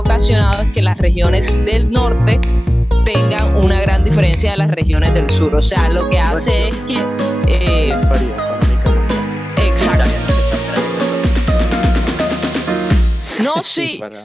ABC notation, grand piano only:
X:1
M:4/4
L:1/16
Q:1/4=126
K:G#dor
V:1 name="Grand piano"
[G,B,DB]4- [G,B,DB] z4 z [G,B,DB]4 z2 | [E,A,CE]4- [E,A,CE] z4 z [E,A,CE]4 z2 | [F,A,De]4- [F,A,De] z4 z [F,A,De]4 z2 | [G,B,DG]4- [G,B,DG] z4 z [G,B,DB]4 z2 |
[G,B,DG]4- [G,B,DG] z4 z [G,B,DG]4 z2 | [E,A,CE]4- [E,A,CE] z4 z [E,A,CG]4 z2 | [F,A,DE]4- [F,A,DE] z4 z [F,A,DE]2 z4 |]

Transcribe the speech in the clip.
ocasionado es que las regiones del norte tengan una gran diferencia de las regiones del sur. O sea, lo que hace es que eh, disparidad económica más grande. Exacto. Italia no es que sea un gran ejemplo político para el mundo, la verdad, pero bueno. No, sí,